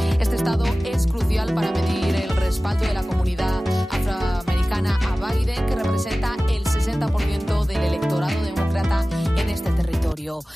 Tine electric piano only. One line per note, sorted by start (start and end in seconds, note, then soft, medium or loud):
0.00 0.17 G3 medium
0.00 0.17 B3 medium
0.00 0.17 E4 medium
0.00 0.17 G4 loud
0.26 1.00 G3 medium
0.26 1.00 B3 medium
0.26 1.00 E4 medium
0.26 1.00 G4 medium
1.20 1.52 G3 medium
1.20 1.52 B3 medium
1.20 1.53 E4 medium
1.20 1.53 F#4 medium
1.48 1.61 B5 medium
1.62 2.15 G3 loud
1.62 2.15 B3 medium
1.62 2.15 E4 medium
1.62 2.15 F#4 loud
1.62 1.74 G5 medium
1.75 2.00 F#5 medium
2.02 2.28 E5 medium
2.29 2.73 A3 medium
2.29 2.73 C#4 medium
2.29 2.73 F#4 medium
2.84 3.27 A3 medium
2.84 3.27 C#4 medium
2.84 3.27 F#4 medium
3.38 3.82 A3 loud
3.38 3.82 C#4 medium
3.38 3.82 F#4 loud
3.93 4.36 A3 medium
3.93 4.36 C#4 medium
3.93 4.36 F#4 medium
4.47 4.91 A3 medium
4.47 4.91 C#4 medium
4.47 4.91 F#4 medium
5.02 5.45 A3 medium
5.02 5.45 C#4 medium
5.02 5.46 F#4 medium
5.57 6.00 A3 medium
5.57 6.00 C#4 medium
5.57 6.00 F#4 loud
6.11 6.54 A3 medium
6.11 6.54 C#4 medium
6.11 6.55 F#4 medium
6.66 7.09 A3 medium
6.66 7.09 D4 medium
6.66 7.09 E4 medium
7.20 7.63 A3 medium
7.20 7.64 D4 medium
7.20 7.64 G4 medium
7.75 8.18 A3 loud
7.75 8.18 D4 medium
7.75 8.18 E4 loud
8.29 8.57 A3 medium
8.29 8.57 D4 medium
8.29 8.56 E4 medium
8.57 9.23 G3 medium
8.57 9.23 B3 medium
8.57 9.23 E4 medium
9.38 9.82 G3 medium
9.38 9.82 B3 medium
9.38 9.82 E4 medium
9.93 10.12 G3 medium
9.93 10.12 B3 medium
9.93 10.12 E4 loud